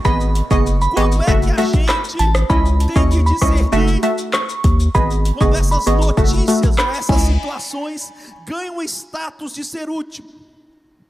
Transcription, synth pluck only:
\new Staff \with { instrumentName = "Synth pluck" } { \time 4/4 \key fis \dorian \tempo 4 = 98 <b gis' dis''>16 r8 <b gis' dis''>16 r8 <b gis' dis''>16 r16 <a fis' e''>8 <a fis' e''>16 r4 r16 | <cis' e' dis''>16 r8 <cis' e' dis''>16 r8 <cis' e' dis''>16 r16 <a fis' e''>8 <a fis' e''>16 r4 r16 | <b gis' dis''>16 r8 <b gis' dis''>16 r8 <b gis' dis''>16 r16 <a fis' e''>8 <a fis' e''>16 r8. <cis' e' dis''>8 | r1 | }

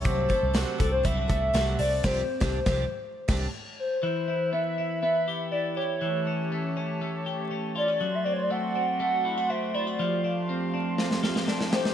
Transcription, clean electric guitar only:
\new Staff \with { instrumentName = "Clean electric guitar" } { \time 4/4 \key c \major \tempo 4 = 121 a8 a8 fis'8 c'8 e'16 fis'16 a8 fis'8 c'8 | r1 | e8 e'8 b8 e'8 b8 g'8 e'8 g'8 | e8 cis'8 a8 cis'8 a8 g'8 cis'8 f'16 g'16 |
fis8 c'8 a8 c'8 a8 e'16 fis'16 c'8 e'16 fis'16 | f8 d'8 c'8 d'8 c'8 f'16 g'16 d'8 g'8 | }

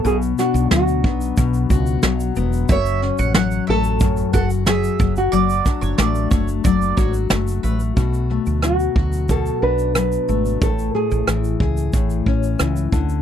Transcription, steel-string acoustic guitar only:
\new Staff \with { instrumentName = "Steel-string acoustic guitar" } { \time 4/4 \key b \dorian \tempo 4 = 91 b,8 d'8 fis8 b8 b,8 fis'8 fis8 b8 | fis,8 cis'8 fis8 a8 fis,8 fis'8 fis8 fis8 | fis8 d'8 a8 a8 fis8 fis'8 a8 a8 | <b, fis'>8 a8 fis8 fis'8 b,8 d'8 fis8 a8 |
a,8 a8 e8 gis'8 a,8 cis'8 e8 d8 | }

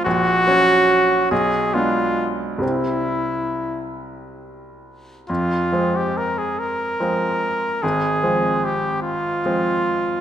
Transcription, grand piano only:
\new Staff \with { instrumentName = "Grand piano" } { \clef bass \time 6/8 \key f \minor \tempo 4. = 47 bes,,8 <ges des'>4 b,,8 <gis b d'>4 | <c, g c'>2. | f,8 <f aes c'>4. <f aes c'>4 | aes,,8 <f aes c'>4. <f aes c'>4 | }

